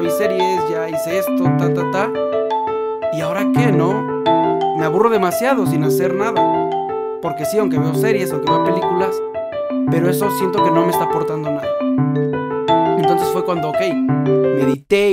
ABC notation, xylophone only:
X:1
M:6/4
L:1/8
Q:1/4=171
K:C
V:1 name="Xylophone"
z2 a z8 z | z2 a z8 z | a z g z8 z | a z g z8 z |
b z a z8 z | b z a z8 z | a z g z8 z |]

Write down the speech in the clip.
vi series, ya hice esto, ta, ta, ta. ¿Y ahora qué, no? Me aburro demasiado sin hacer nada. Porque sí, aunque veo series, aunque veo películas, pero eso siento que no me está aportando nada. Entonces fue cuando, ok, medité,